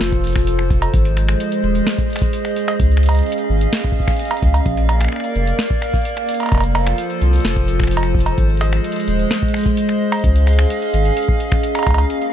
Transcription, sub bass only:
0.01 F1
0.94 G#1
1.63 D#1
2.80 C#2
3.49 G#1
4.42 C#2
4.66 A#1
5.35 F1
6.52 F1
7.21 C2
7.45 F1
8.38 G#1
9.08 D#1
10.24 C#2
10.94 G#1
11.87 C#2

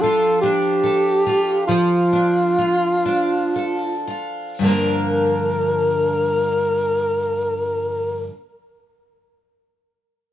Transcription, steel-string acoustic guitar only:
Already playing: F3 D4
0.03 F4
0.43 D4
0.83 A4
1.26 F4
1.68 F3
2.13 D4
2.58 F4
3.05 D4
3.56 A4
4.07 F4
4.59 G2 D3
4.63 F3 A#3 D4
4.68 A#4

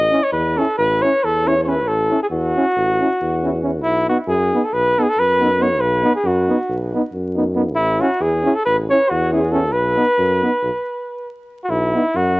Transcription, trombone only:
0.11 C#4
0.57 C#4
1.03 C#4
1.46 C#4
1.66 C#4
2.10 C#4
2.56 C#4
3.00 C#4
3.43 C#4
3.62 C#4
4.09 B3
4.54 B3
4.98 B3
5.40 B3
5.59 B3
6.03 B3
6.48 B3
6.94 B3
7.36 B3
7.55 B3
7.99 C#4
8.44 C#4
8.90 C#4
9.33 C#4
9.53 C#4
9.96 B3
10.42 B3
11.94 B3

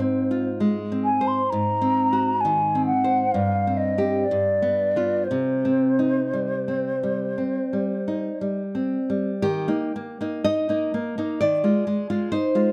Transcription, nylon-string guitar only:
Already playing: G#2
0.00 C4
0.31 F4
0.60 G#3
0.92 C4
1.21 C5
1.52 G#2
1.82 C4
2.13 F#4
2.45 D#3
2.75 C4
3.04 C5
3.34 G2
3.67 C4
3.98 C4 G4
4.31 G2
4.62 B3
4.96 B3 F4
5.31 C3
5.65 C4
5.99 D#4
6.33 G3
6.68 C4
7.03 G3
7.38 C4
7.73 G3
8.08 D#4
8.41 G3
8.75 C4
9.10 G3
9.42 D#3 G4
9.68 A#3 D#4
9.96 A#3
10.21 A#3 D#4
10.44 D#4 D#5
10.69 A#3 D#4
10.94 A#3
11.18 A#3 D#4
11.41 D#3 D5
11.64 G#3 F4
11.87 G#3
12.10 G#3 F4
12.32 D#4 C5
12.55 G#3 F4

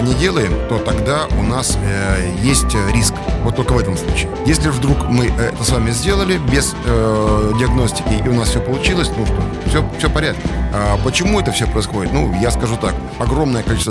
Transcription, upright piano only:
Already playing: G4
0.00 E5
0.11 A4 D5
0.37 A4 D5
0.52 E4 C5
0.77 E4 C5
0.91 C5
2.46 C#6 D6
2.75 B5
2.88 A5
3.13 G5
3.27 E5
3.53 D5
3.66 B4
3.94 A4
4.07 G4
4.32 C4 A4
7.23 C#6
7.27 D6
7.53 B5
7.67 A5
7.92 G5
8.07 E5
8.32 D5
8.47 B4
8.72 A4
8.87 G4
9.12 G4
11.12 D5
11.26 F5
11.47 F#5
11.51 G5
12.06 G5
12.33 F5
12.47 G5
12.71 D5 G5

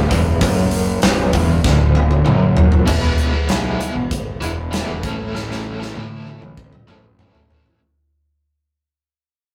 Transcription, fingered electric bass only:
0.11 E1
0.42 F#1
1.03 B0
1.34 E1
1.65 D1
2.26 F#1
2.88 E1
3.50 B1
3.96 G#1
4.43 E1
4.89 E1
5.03 A1
5.97 A2
6.43 A1
6.90 A1
7.35 A1

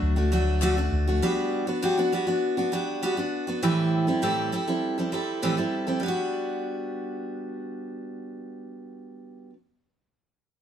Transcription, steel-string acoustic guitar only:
Already playing: F#3 A3 D4 F#4
0.16 A3 D4 F#4
0.32 F#3 A3 D4 F#4
0.62 D3 F#3 A3 D4 F#4
0.77 A3 D4 F#4
1.07 A3 D4 F#4
1.22 G3 B3 D4 F#4
1.67 B3 D4 F#4
1.82 G3 B3 D4 F#4
1.97 B3 D4 F#4
2.12 G3 B3 D4 F#4
2.27 B3 D4 F#4
2.57 B3 D4 F#4
2.72 G3 B3 D4 F#4
3.03 G3 B3 D4 F#4
3.17 B3 D4 F#4
3.47 B3 D4 F#4
3.62 A2 E3 G3 C4 E4 A4
4.07 G3 C4 E4 A4
4.22 A2 E3 G3 C4 E4 A4
4.52 G3 C4 E4 A4
4.67 G3 C4 E4 A4
4.98 G3 C4 E4 A4
5.12 G3 C4 E4 A4
5.42 A2 E3 G3 C4 E4 A4
5.57 G3 C4 E4 A4
5.87 G3 C4 E4 A4
6.00 G3 B3
6.06 D4 F#4

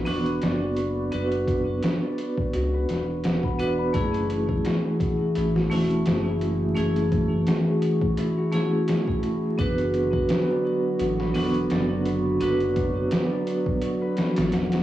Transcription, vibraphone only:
Already playing: B3 D4 F#4 B4
0.05 B3 D4 F#4 C#6
1.11 B3 D4 F#4 B4
3.59 B3 D4 F#4 B4
3.93 A3 C#4 E4 G#4
5.70 A3 C#4 E4
6.74 A3 C#4 E4 G#4
8.51 A3 C#4 E4 G#4
9.58 B3 D4 F#4 B4
11.34 B3 D4 F#4 C#6
12.40 B3 D4 F#4 B4

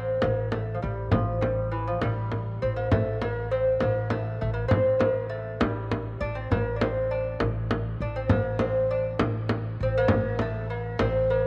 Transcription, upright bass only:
Already playing: A1
0.24 A1
0.84 A1
1.13 A1
2.02 A1
2.63 A1
2.93 A1
3.82 A1
4.42 A1
4.71 A1
5.62 A1
6.21 A1
6.51 A1
7.41 A1
8.00 A1
8.30 A1
9.21 A1
9.80 A1
10.10 A1
11.00 A1

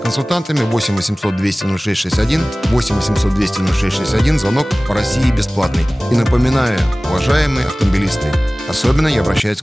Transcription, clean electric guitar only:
0.05 D4 F4 C5
0.31 muted clean electric guitar stroke
0.71 muted clean electric guitar stroke
0.83 D4 F4 C5
1.23 D4 F4 C5
1.61 D4 F4 C5
1.86 muted clean electric guitar stroke
2.12 C4 E4 G4 B4
2.38 C4 E4 G4 B4
3.16 C4 E4 G4 B4
3.42 muted clean electric guitar stroke
3.55 C4 E4 G4 B4
4.08 muted clean electric guitar stroke
4.19 C4 E4 G4 B4
4.45 C4 E4 G4 B4
5.23 C4 E4 G4 B4
5.49 muted clean electric guitar stroke
5.63 C4 E4 G4 B4
6.14 muted clean electric guitar stroke
6.26 D4 F4 A4 C5
6.52 D4 F4 A4 C5
7.29 D4 F4 A4 C5
7.56 muted clean electric guitar stroke
7.69 D4 F4 A4 C5
8.21 muted clean electric guitar stroke
8.33 D4 F4 A4 C5
8.59 D4 F4 A4 C5
9.36 D4

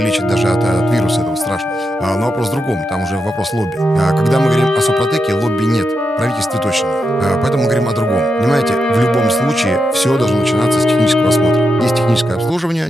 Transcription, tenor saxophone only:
Already playing: D#4
0.21 D#4
1.41 D4
3.76 G4
5.41 D#4
5.96 D4
6.50 C4
7.03 A#3
7.55 G#3
8.08 A#3
9.66 C4
9.93 C#4
10.19 D#4
11.80 C4
12.35 D4

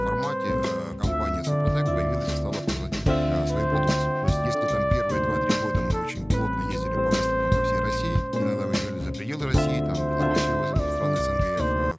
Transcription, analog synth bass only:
Already playing: A1
0.49 B1
0.90 D2
1.05 D2
1.47 D3
1.87 D2
2.27 D2
2.68 C2
2.93 A1
3.07 D2
4.29 D2
4.55 D3
4.70 C2
4.93 D2
5.11 D2
5.52 A#1
5.76 A#1
6.16 G#1
6.31 A1
7.53 A#1
8.75 C#2
9.00 C#2
9.40 C#2
9.55 D2
10.77 D2
11.02 D3
11.18 C2
11.40 D2
11.59 D2

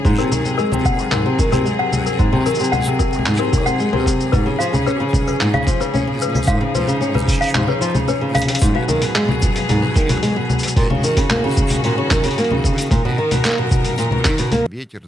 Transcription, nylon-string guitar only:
0.05 G#2
0.18 C3
0.32 D#3
0.45 C3
0.58 G#3
0.72 C3
1.13 G#2
1.26 C3
1.39 D#3
1.52 C3
1.65 G#3
1.79 C3
2.19 G#2
2.33 C3
2.46 D#3
2.60 C3
2.73 G#3
2.87 C3
3.26 G#2
3.40 C3
3.53 D#3
3.66 C3
3.80 G#3
3.93 C3
4.33 G#2
4.46 C#3
4.60 F3
4.73 C#3
4.86 C#4
5.00 C#3
5.40 G#2
5.54 C#3
5.67 F3
5.80 C#3
5.94 C#4
6.07 C#3
6.48 G#2
6.61 C#3
6.74 F3
6.87 C#3
7.01 C#4
7.14 C#3
7.54 G#2
7.67 C#3
7.81 F3
7.95 C#3
8.08 C#4
8.21 C#3
8.61 G#2
8.75 B2
8.88 D#3
9.02 B2
9.15 G#3
9.29 B2
9.69 G#2
9.82 B2
9.96 D#3
10.09 B2
10.23 G#3
10.36 B2
10.77 A#2
10.90 C#3
11.04 D#3
11.17 C#3
11.30 A#3
11.44 C#3
11.85 A#2
11.98 C#3
12.11 D#3
12.25 C#3
12.38 A#3
12.51 C#3
12.92 A#2
13.05 B2
13.18 D#3
13.32 B2
13.45 A#3
13.59 B2
13.99 A#2
14.12 B2
14.25 D#3
14.39 B2
14.52 A#3

